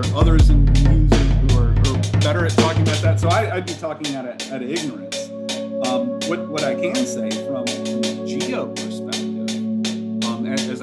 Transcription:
0.03 closed hi-hat medium
0.03 mid tom medium
0.21 0.38 F#1 medium
0.21 mid tom medium
0.39 1.85 F#1 loud
0.39 kick loud
0.39 closed hi-hat medium
0.49 mid tom medium
0.67 mid tom soft
0.75 closed hi-hat medium
0.85 mid tom medium
1.12 snare loud
1.12 closed hi-hat medium
1.12 mid tom medium
1.31 mid tom medium
1.49 closed hi-hat medium
1.49 mid tom medium
1.76 mid tom medium
1.84 closed hi-hat medium
1.94 mid tom medium
2.03 closed hi-hat medium
2.14 mid tom medium
2.21 closed hi-hat medium
2.39 mid tom medium
2.49 closed hi-hat medium
2.58 snare loud
2.58 closed hi-hat medium
2.58 mid tom medium
2.76 mid tom medium
2.86 snare soft
2.86 closed hi-hat medium
2.93 closed hi-hat medium
3.05 mid tom medium
3.23 mid tom medium
3.30 10.82 A3 medium
3.30 10.82 F#4 medium
3.30 9.10 C#5 medium
3.30 closed hi-hat medium
3.68 closed hi-hat medium
4.04 closed hi-hat medium
4.40 closed hi-hat medium
4.76 closed hi-hat medium
5.12 closed hi-hat medium
5.49 closed hi-hat medium
5.84 closed hi-hat medium
6.21 closed hi-hat medium
6.58 closed hi-hat medium
6.95 closed hi-hat medium
7.31 closed hi-hat medium
7.67 closed hi-hat medium
7.85 closed hi-hat soft
8.03 closed hi-hat medium
8.40 closed hi-hat medium
8.76 closed hi-hat medium
9.12 10.82 A4 medium
9.12 closed hi-hat medium
9.48 closed hi-hat medium
9.85 closed hi-hat medium
10.22 closed hi-hat medium
10.57 closed hi-hat medium

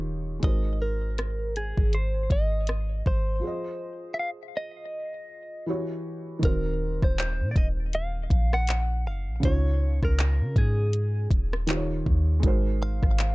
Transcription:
0.00 0.39 D#1 loud
0.00 0.42 D#3 medium
0.00 0.40 D#4 medium
0.00 0.43 F4 medium
0.00 0.44 G4 medium
0.00 0.44 C#5 medium
0.39 1.73 G#1 loud
0.39 3.37 G#3 medium
0.39 3.38 D#4 medium
0.39 3.39 F#4 medium
0.39 kick loud
0.39 closed hi-hat medium
0.44 3.40 A#4 medium
0.44 3.41 C5 medium
0.44 0.79 D#5 medium
0.82 1.56 A#4 medium
1.18 cross-stick loud
1.18 closed hi-hat medium
1.56 1.95 G#4 medium
1.56 closed hi-hat medium
1.77 2.29 G#1 loud
1.77 kick medium
1.93 2.31 C5 medium
1.93 closed hi-hat medium
2.30 3.02 G#1 loud
2.30 3.07 D#5 medium
2.30 kick medium
2.30 closed hi-hat medium
2.67 cross-stick loud
2.67 closed hi-hat medium
3.06 3.42 G#1 loud
3.06 4.14 C5 loud
3.06 kick medium
3.40 5.62 F3 medium
3.40 5.63 F4 medium
3.40 5.64 G#4 medium
3.45 5.65 C5 medium
3.45 5.66 D#5 medium
4.14 4.19 E5 medium
4.19 4.29 F5 loud
4.57 5.65 D#5 loud
5.66 6.42 E3 medium
5.66 6.43 E4 medium
5.66 6.43 F#4 medium
5.66 6.44 G4 medium
5.66 6.44 C#5 medium
6.39 9.37 D#3 medium
6.39 9.39 C4 medium
6.39 9.38 D#4 medium
6.39 closed hi-hat medium
6.43 7.00 D#1 loud
6.43 9.40 F#4 medium
6.43 7.04 A#4 medium
6.43 9.41 C5 medium
6.43 kick loud
7.02 7.42 D#1 loud
7.02 7.19 C5 medium
7.02 kick loud
7.02 cross-stick medium
7.18 7.48 C5 medium
7.18 clap loud
7.18 closed hi-hat medium
7.40 7.55 A#2 loud
7.51 7.56 D5 medium
7.56 8.28 D#1 loud
7.56 7.67 D#5 loud
7.56 kick loud
7.56 closed hi-hat medium
7.93 8.54 F5 loud
7.93 closed hi-hat medium
8.30 9.08 A#1 loud
8.30 kick medium
8.30 closed hi-hat medium
8.53 9.07 F#5 loud
8.53 cross-stick loud
8.67 clap loud
8.67 closed hi-hat medium
9.06 9.29 F#1 loud
9.06 9.45 F5 loud
9.28 9.42 A#1 loud
9.40 10.00 C#2 loud
9.40 11.62 C#3 medium
9.40 11.63 C#4 medium
9.40 11.64 D#4 medium
9.40 kick loud
9.40 closed hi-hat medium
9.45 11.65 F4 medium
9.45 9.99 C#5 loud
9.45 11.66 C#5 medium
10.03 10.42 C#2 loud
10.03 10.58 A#4 medium
10.03 kick loud
10.03 cross-stick medium
10.19 clap loud
10.19 closed hi-hat medium
10.40 10.55 C#3 loud
10.56 11.28 G#2 loud
10.56 11.28 G#4 medium
10.56 kick loud
10.56 closed hi-hat medium
10.93 closed hi-hat medium
11.31 12.03 D#1 loud
11.31 kick loud
11.31 closed hi-hat medium
11.53 cross-stick loud
11.67 12.42 D#3 medium
11.67 12.40 D#4 medium
11.67 12.43 F4 medium
11.67 12.44 G4 medium
11.67 11.77 C5 medium
11.67 clap loud
11.67 closed hi-hat medium
11.77 12.47 C#5 medium
12.06 12.42 D#2 loud
12.06 kick medium
12.40 13.00 G#1 loud
12.40 13.34 G#3 medium
12.40 13.34 D#4 medium
12.40 13.34 F#4 medium
12.40 kick loud
12.40 closed hi-hat medium
12.46 13.34 A#4 medium
12.46 13.34 C5 medium
12.83 13.34 F5 loud
13.03 13.34 G#1 loud
13.03 kick medium
13.03 cross-stick medium
13.19 clap loud
13.19 closed hi-hat medium

